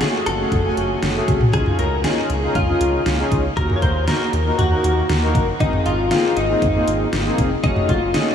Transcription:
0.01 analog polysynth A3 C#4 F#4 G#4, clean electric guitar G#4, snare, closed hi-hat
0.26 analog synth bass F#1, clean electric guitar A4, closed hi-hat
0.39 analog polysynth A3 C#4 F#4 G#4
0.52 analog synth bass F#1, kick, closed hi-hat, mid tom
0.65 analog polysynth A3 C#4 F#4 G#5
0.77 analog synth bass F#1, closed hi-hat
1.03 analog synth bass F#1, snare, closed hi-hat
1.15 analog polysynth A3 C#4 F#4 G#4
1.28 analog synth bass C2, kick, closed hi-hat
1.41 mid tom
1.53 analog synth bass C#2, analog polysynth C#4 D#4 F4 G#4, clean electric guitar G#4, kick, closed hi-hat
1.66 mid tom
1.79 analog synth bass C#2, clean electric guitar A#4, closed hi-hat
2.04 analog polysynth C#4 D#4 F4 G#4, clean electric guitar G#4, snare, closed hi-hat
2.30 analog synth bass C#2, closed hi-hat
2.43 analog polysynth C#4 D#4 F4 G#4
2.55 analog synth bass C#2, clean electric guitar F4, kick, closed hi-hat, mid tom
2.68 analog polysynth C#4 D#4 F4 G#4
2.81 analog synth bass C#2, closed hi-hat
3.06 analog synth bass C#2, snare, closed hi-hat
3.19 analog polysynth C#4 D#4 F4 G#4
3.32 analog synth bass C#2, kick, closed hi-hat
3.57 analog synth bass D#2, analog polysynth A#3 D#4 F#4 A#4, clean electric guitar A#4, kick, closed hi-hat
3.70 mid tom
3.76 clean electric guitar C#5
3.82 analog synth bass D#2, clean electric guitar C5, kick, closed hi-hat
4.08 analog polysynth A#3 D#4 F#4 A#4, clean electric guitar A#4, snare, closed hi-hat
4.33 analog synth bass D#2, closed hi-hat
4.46 analog polysynth A#3 D#4 F#4 A#4
4.58 analog synth bass D#2, clean electric guitar F#4, closed hi-hat, mid tom
4.71 analog polysynth A#3 D#4 F#4 A#4
4.84 analog synth bass D#2, closed hi-hat
5.09 analog synth bass D#2, snare, closed hi-hat
5.22 analog polysynth A#3 D#4 F#4 A#4
5.35 analog synth bass F#1, kick, closed hi-hat
5.60 analog synth bass G#1, analog polysynth A#3 C4 D#4 G#4, clean electric guitar D#4, kick, closed hi-hat
5.73 mid tom
5.86 analog synth bass G#1, clean electric guitar F4, closed hi-hat
6.11 analog polysynth A#3 C4 D#4 G#4, clean electric guitar F4, snare, closed hi-hat
6.37 analog synth bass G#1, clean electric guitar D#4, closed hi-hat
6.49 analog polysynth A#3 C4 D#4 G#4
6.62 analog synth bass G#1, kick, closed hi-hat, mid tom
6.75 analog polysynth A#3 C4 D#4 G#4
6.87 analog synth bass G#1, closed hi-hat
7.13 analog synth bass G#1, snare, closed hi-hat
7.26 analog polysynth A#3 C4 D#4 G#4
7.38 analog synth bass F1, kick, closed hi-hat
7.64 analog synth bass F#1, analog polysynth A3 C#4 F#4 G#4, clean electric guitar D#4, kick, closed hi-hat
7.76 mid tom
7.89 analog synth bass F#1, clean electric guitar F4, kick, closed hi-hat
8.14 analog polysynth A3 C#4 F#4 G#4, clean electric guitar D#4, snare, closed hi-hat

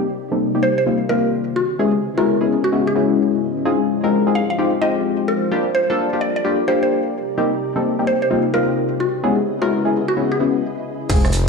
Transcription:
Already playing: string machine C3 D#4 G4 A#4 D5, ambient pad C4 G4
0.32 synth stab G3 A#3 C4 D#4 A4, ambient pad D#4
0.55 synth stab G3 A#3 C4 D#4 G4
0.63 synth pluck C5
0.78 synth pluck C5
0.86 synth stab G3 A#3 C4 D#4 F4
1.09 synth stab G3 A#3 C4 D#4 F4, synth pluck A#4
1.56 string machine C#3 G#3 E4 B4 D#5, ambient pad C#4, synth pluck F#4
1.79 synth stab G#3 B3 C#4 E4 G#4
2.01 ambient pad G#3
2.18 synth stab G#3 B3 C#4 E4 A#4, synth pluck F#4
2.41 synth stab G#3 B3 C#4 E4 G#4
2.50 ambient pad E4
2.64 synth pluck F#4
2.72 synth stab G#3 B3 C#4 E4 F#4
2.87 synth pluck G#4
2.96 synth stab G#3 B3 C#4 E4 F#4
3.65 string machine F3 G4 C5, synth stab G#3 C4 D#4 F4 G#4, ambient pad F4
4.04 synth stab G#3 C4 D#4 F4 A#4
4.12 ambient pad C5
4.27 synth stab G#3 C4 D#4 F4 G#4
4.35 synth pluck F5
4.50 synth pluck F5
4.58 synth stab G#3 C4 D#4 F4 G4
4.82 synth stab G#3 C4 D#4 F4 G4, synth pluck D#5
5.28 synth pluck A#4
5.51 string machine G3 F4 A4 A#4 D5, synth stab G3 A#3 D4 F4 G4, ambient pad G4
5.75 synth pluck C5
5.90 synth stab G3 A#3 D4 F4 A4
6.13 synth stab G3 A#3 D4 F4 G4
6.21 synth pluck D5
6.36 synth pluck D5
6.45 synth stab G3 A#3 D4 F4 G4
6.68 synth stab G3 A#3 D4 F4 G4, synth pluck C5
6.83 synth pluck C5
7.14 string machine C3 D#4 G4, ambient pad C4
7.38 synth stab G3 A#3 C4 D#4 G4
7.76 synth stab G3 A#3 C4 D#4 A4
7.99 synth stab G3 A#3 C4 D#4 G4
8.07 synth pluck C5
8.22 synth pluck C5
8.31 synth stab G3 A#3 C4 D#4 F4
8.54 synth stab G3 A#3 C4 D#4 F4, synth pluck A#4
9.00 string machine C#3 E4 G#4 B4 D#5, ambient pad C#4, synth pluck F#4
9.24 synth stab G#3 B3 C#4 E4 G#4
9.36 ambient pad G#4
9.41 ambient pad E4
9.62 synth stab G#3 B3 C#4 E4 A#4, synth pluck F#4
9.85 synth stab G#3 B3 C#4 E4 G#4
10.08 synth pluck F#4
10.17 synth stab G#3 B3 C#4 E4 F#4
10.32 synth pluck G#4
10.40 synth stab G#3 B3 C#4 E4 F#4
11.10 detuned saw bass F1, synth stab G#3 C4 D#4 F4 G#4, string machine G#4 C5 D#5 G5, kick, closed hi-hat, crash, maracas
11.25 cross-stick, maracas
11.33 open hi-hat, maracas

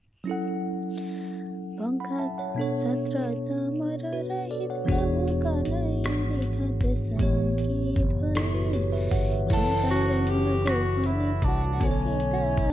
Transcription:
0.24 tine electric piano F#3 C#4 E4
0.29 tine electric piano A4 F#5
2.00 tine electric piano F#5 B5
2.19 tine electric piano E5 A5
2.38 tine electric piano C#5 F#5
2.55 tine electric piano B2 B3 D4
2.60 tine electric piano A4 C#5
4.13 tine electric piano F#4 B4
4.51 tine electric piano A4 D5
4.70 tine electric piano C#5 F#5
4.85 tine electric piano E3 B3 D4, kick, closed hi-hat
4.89 fretless electric bass E1, tine electric piano F#4 G#4 C5
4.98 tine electric piano C#5
5.28 closed hi-hat
5.65 fretless electric bass G#1, closed hi-hat
6.04 cross-stick, closed hi-hat
6.42 closed hi-hat
6.81 kick, closed hi-hat
7.16 tine electric piano A2 E3 B3, kick, closed hi-hat
7.20 fretless electric bass A1, tine electric piano G4 C#5
7.58 closed hi-hat
7.96 fretless electric bass F#1, kick, closed hi-hat
8.35 tine electric piano E4 A4, cross-stick, closed hi-hat
8.54 tine electric piano F#4 B4
8.73 tine electric piano G4 C#5, closed hi-hat
8.93 tine electric piano B4 E5
9.11 fretless electric bass G1, tine electric piano C#5 F#5, kick, closed hi-hat
9.32 tine electric piano B4 E5
9.47 fretless electric bass F#1, tine electric piano E3 E4 C#5, kick, closed hi-hat, crash
9.52 tine electric piano A4 F#5, tenor saxophone A4
9.89 tenor saxophone F#4, closed hi-hat
10.27 tenor saxophone G4, closed hi-hat
10.66 tenor saxophone F#4, cross-stick, closed hi-hat
11.04 tenor saxophone E4, closed hi-hat
11.42 fretless electric bass C2, tenor saxophone D4, kick, closed hi-hat
11.78 fretless electric bass B1, tine electric piano B2 D3 B3, kick, closed hi-hat
11.83 tenor saxophone C#4, tine electric piano A4 C5
11.91 tine electric piano C#5
12.20 closed hi-hat
12.57 kick, closed hi-hat

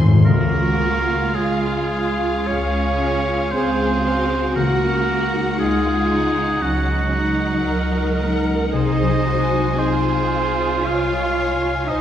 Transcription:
Already playing: harp G#2 G#3 G#4 C5 D#5 C6, violin section C6
0.07 timpani G#2
0.16 timpani G#2
0.24 double bass section C#2, harp C#3, cello section A#3, viola section F4, violin section F#4, oboe A#4
0.53 harp C#4
0.79 harp G#3, violin section F5
1.07 harp F4
1.34 double bass section C#2, cello section G#3, violin section F4, oboe G#4, harp C#5
1.63 harp G#4
1.91 violin section F5, harp F5
2.20 harp C#6
2.47 double bass section C#2, cello section C#4, violin section G#4, oboe C#5, harp F5
2.75 harp C#6
3.01 harp F5, violin section F5
3.28 harp G#4
3.52 double bass section C#2, cello section C4, viola section G#4, violin section G#4, oboe C5, harp C#5
3.79 harp F4
4.03 harp G#3, viola section F#4, violin section F5
4.31 harp C#4
4.56 double bass section C#2, timpani C#3, harp C#3, cello section A#3, violin section F#4 F#5, oboe A#4
4.82 harp C#4
5.06 harp A#3, violin section F#5
5.34 harp D#4
5.58 double bass section C#2, cello section G#3, violin section F4, viola section F4, oboe G#4, harp D#5
5.86 harp A#4
6.12 viola section D#4, harp D#5, violin section F#5
6.38 harp D#6
6.60 double bass section C#2, cello section F#3, viola section C#4, violin section D#4, oboe F#4, harp D#5
6.90 harp D#6
7.11 viola section D#4, harp D#5, violin section F#5
7.39 harp A#4
7.63 double bass section C#2, viola section A#4, harp D#5
7.91 harp D#4
8.15 harp A#3, violin section F#5
8.46 harp C#4
8.73 double bass section C2, harp C3, cello section D#4, viola section G#4, violin section C5, oboe D#5
9.01 harp F#3
9.26 harp G#3, viola section F#4, violin section G#5
9.53 harp D#4
9.77 double bass section C2, cello section C4, viola section F4, violin section G#4, oboe C5, harp D#5
10.04 harp G#4
10.31 harp D#5, violin section G#5
10.59 harp D#6
10.84 double bass section C2, cello section F4, violin section C#5, harp D#5, oboe F5
11.12 harp D#6
11.37 harp D#5, violin section G#5
11.64 harp G#4
11.88 double bass section C2, cello section D#4, viola section D#4, violin section C5, harp D#5, oboe D#5

